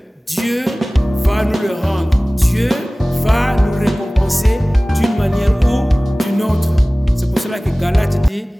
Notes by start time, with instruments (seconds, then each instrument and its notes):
0.38 snare
0.67 snare
0.81 snare
0.95 slap bass C2, tine electric piano A#3 D#4 F4 D5, kick, closed hi-hat
1.25 slap bass C2, kick, closed hi-hat
1.39 closed hi-hat
1.54 snare, clap, closed hi-hat
1.83 slap bass D#2, open hi-hat
1.98 closed hi-hat
2.12 slap bass C2, kick, closed hi-hat
2.27 closed hi-hat
2.42 slap bass A#1, kick, closed hi-hat
2.56 closed hi-hat
2.70 snare, clap, closed hi-hat
2.85 closed hi-hat
2.99 slap bass F1, tine electric piano A#3 D#4 F4 D5, open hi-hat
3.14 closed hi-hat
3.28 slap bass G1, tine electric piano A#3 F4 G4 D5, kick, closed hi-hat
3.58 slap bass G1, kick, closed hi-hat
3.72 closed hi-hat
3.87 snare, clap, closed hi-hat
4.02 closed hi-hat
4.16 slap bass F1, tine electric piano A5, kick, open hi-hat
4.31 tine electric piano A#5, closed hi-hat
4.45 tine electric piano A5, kick, closed hi-hat
4.60 slap bass G1, closed hi-hat
4.74 tine electric piano G5, kick, closed hi-hat
4.89 slap bass D2, tine electric piano G5, closed hi-hat
5.04 tine electric piano F5, snare, clap, closed hi-hat
5.18 slap bass G1
5.32 slap bass A1, tine electric piano D5, open hi-hat
5.47 slap bass A#1, kick, closed hi-hat
5.61 slap bass C2, tine electric piano A#3 D#4 F4 D5, kick, closed hi-hat
5.90 slap bass C2, kick, closed hi-hat
6.06 closed hi-hat
6.20 snare, clap, closed hi-hat
6.35 closed hi-hat
6.49 slap bass D#2, open hi-hat
6.64 closed hi-hat
6.78 slap bass C2, kick, closed hi-hat
7.08 slap bass A#1, kick, closed hi-hat
7.22 closed hi-hat
7.36 snare, clap, closed hi-hat
7.51 closed hi-hat
7.65 slap bass F1, open hi-hat
7.80 closed hi-hat
7.94 slap bass G1, tine electric piano A#3 F4 G4 D5, kick, closed hi-hat
8.10 closed hi-hat
8.23 slap bass G1, kick, closed hi-hat